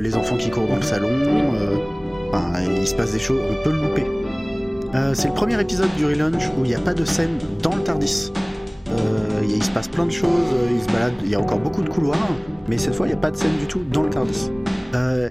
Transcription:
0.13 F#3 A3 B3 D4 F#4 E5 E6
0.46 D5 D6
1.27 F#3 A3 B3 D4 F#4
1.40 E3 G3 B3 D4 E4
1.71 E3 G3 B3 D4 E4 B4 B5
2.03 E3 G3 B3 D4 E4 B4 B5
2.34 E3 G3 B3 D4 E4
2.65 D3 G3 B3 D4 G4 E5 E6
2.97 D5 D6
3.81 D3 G3 B3 D4 G4
3.92 G3 A3 C4 E4 G4
4.23 G3 A3 C4 E4 G4 E5 E6
4.87 G3 A3 C4 E4 G4
5.18 D2 F#3 A3 B3 D4 F#4, kick, closed hi-hat
5.51 closed hi-hat
5.70 closed hi-hat
5.82 snare, clap, closed hi-hat
6.13 kick, closed hi-hat
6.32 B1 F#3 A3 B3 D4 F#4, kick, closed hi-hat
6.45 E2 E3 G3 B3 D4 E4, closed hi-hat
6.65 closed hi-hat
6.76 D2 E3 G3 B3 D4 E4, kick, closed hi-hat
6.97 closed hi-hat
7.08 E3 G3 B3 D4 E4, snare, clap, closed hi-hat
7.39 E3 G3 B3 D4 E4, closed hi-hat
7.60 F#1, closed hi-hat
7.70 G1 D3 G3 B3 D4 G4, closed hi-hat
8.03 kick, closed hi-hat
8.23 closed hi-hat
8.35 snare, clap, closed hi-hat
8.55 closed hi-hat
8.67 closed hi-hat
8.86 G1 D3 G3 B3 D4 G4, closed hi-hat
8.98 A1 G3 A3 C4 E4 G4, closed hi-hat
9.17 kick, closed hi-hat
9.28 A1 G3 A3 C4 E4 G4, kick, closed hi-hat
9.49 closed hi-hat
9.61 snare, clap, closed hi-hat
9.92 A1 G3 A3 C4 E4 G4, kick, closed hi-hat
10.12 closed hi-hat
10.23 D2 F#3 A3 B3 D4 F#4, kick, crash
10.89 snare, clap
11.19 kick
11.38 B1 F#3 A3 B3 D4 F#4, kick
11.51 E2 E3 G3 B3 D4 E4
11.82 D2 E3 G3 B3 D4 E4, kick
12.13 E3 G3 B3 D4 E4, snare, clap
12.45 E3 G3 B3 D4 E4
12.65 F#1
12.76 G1 D3 G3 B3 D4 G4
13.08 kick
13.41 snare, clap
13.91 G1 D3 G3 B3 D4 G4
14.03 A1 G3 A3 C4 E4 G4
14.22 kick, snare
14.34 A1 G3 A3 C4 E4 G4, kick
14.67 snare, clap

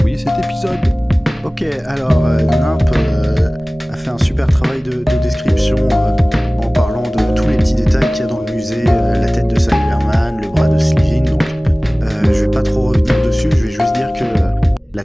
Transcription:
Already playing: A#2 G#3 C#4 C5
0.00 kick
0.27 F5, closed hi-hat
0.43 closed hi-hat
0.67 snare, closed hi-hat
0.83 A#1, kick, closed hi-hat
1.10 kick, closed hi-hat
1.26 finger snap, snare, closed hi-hat
1.72 closed hi-hat
1.96 closed hi-hat
2.07 D#2 D#3 A#3 D#5, kick, closed hi-hat
2.12 G4 C#5
2.39 closed hi-hat
2.49 F5, closed hi-hat
2.53 D#5
2.80 kick, closed hi-hat
2.93 C2, finger snap, snare, closed hi-hat
3.24 closed hi-hat
3.37 kick, closed hi-hat
3.67 closed hi-hat
3.80 closed hi-hat
4.05 closed hi-hat
4.21 C#2, kick, closed hi-hat
4.49 kick, closed hi-hat
4.64 finger snap, snare, closed hi-hat
4.92 closed hi-hat
5.07 C2 D#5, snare, closed hi-hat
5.34 closed hi-hat
5.46 G#1 G#3 D#4, kick, closed hi-hat
5.51 G4 B4
5.59 C5
5.77 closed hi-hat
5.90 F5, closed hi-hat
6.18 kick, closed hi-hat
6.31 A#1, finger snap, snare, closed hi-hat
6.62 closed hi-hat
6.75 D#5, kick, closed hi-hat
7.05 closed hi-hat
7.15 A1 A3 D#4 F#5, closed hi-hat
7.20 F#4 B4
7.28 C5
7.42 snare, closed hi-hat
7.59 F#1, kick, closed hi-hat
7.86 kick, closed hi-hat
8.02 D#5, finger snap, snare, closed hi-hat
8.47 closed hi-hat
8.72 closed hi-hat
8.84 A#1 A#3 F4, kick, closed hi-hat
8.88 G#4 C#5 F5
9.15 closed hi-hat
9.28 closed hi-hat
9.56 kick, closed hi-hat
9.69 C#2 G#5, finger snap, snare, closed hi-hat
10.00 closed hi-hat
10.13 kick, closed hi-hat
10.43 closed hi-hat
10.54 D#2 D#3 D#4 D#5, closed hi-hat
10.58 G4 C#5
10.81 closed hi-hat
10.97 C2, kick, closed hi-hat
11.27 closed hi-hat
11.40 finger snap, snare, closed hi-hat
11.66 kick
11.83 A#1, snare, closed hi-hat
12.10 closed hi-hat
12.21 G#1 G#3 D#4, kick
12.25 G4 C5, closed hi-hat
12.53 closed hi-hat
12.66 closed hi-hat
12.94 kick, closed hi-hat
13.07 A#1 C5, finger snap, snare, closed hi-hat
13.39 closed hi-hat
13.51 kick, closed hi-hat
13.80 F5, closed hi-hat
13.95 closed hi-hat
14.19 snare, closed hi-hat
14.35 G#1, kick, closed hi-hat
14.63 kick, closed hi-hat

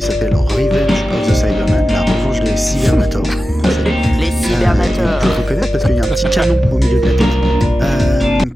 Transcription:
Already playing: F4 G4 A#4 D5
0.10 G1, closed hi-hat
0.31 kick
0.50 G4 D5, closed hi-hat
0.71 snare
0.89 A#3 C4 D#4, snare, closed hi-hat
0.93 G4
1.10 snare
1.28 G1 C5 D#5, kick, closed hi-hat
1.50 snare
1.67 kick, closed hi-hat
1.89 A#3 C4 D#4 D#5, closed hi-hat
1.93 G4
2.07 F4, snare, closed hi-hat
2.46 D#5, closed hi-hat
2.67 closed hi-hat
2.85 A#4, kick, closed hi-hat
3.25 closed hi-hat
3.48 D2
3.64 C5, snare, closed hi-hat
3.85 A#3 C4 D#4, snare
3.90 G4
4.03 kick, closed hi-hat
4.25 closed hi-hat
4.43 G1 F4, open hi-hat
4.65 kick
4.83 D#5, snare, closed hi-hat
5.05 snare
5.23 A#4, snare, closed hi-hat
5.46 D5
5.62 closed hi-hat
5.84 kick
6.03 C5, closed hi-hat
6.24 snare
6.42 C2, closed hi-hat
6.63 kick
6.82 F4 A#4, closed hi-hat
7.03 C2, snare
7.20 A#3 D4 F4 A#4, snare, closed hi-hat
7.43 snare
7.61 G1 F4 D5, kick, closed hi-hat
7.82 snare
8.00 kick, closed hi-hat
8.20 A#3 D4 F4 D5 A5, closed hi-hat
8.40 G4, snare, closed hi-hat

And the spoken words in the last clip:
s'appelle Revenge of the Cyberman, la revanche des Cybernators en français. Les Euh, et on peut le reconnaître parce qu'il y a un petit canon au milieu de la tête. Euh,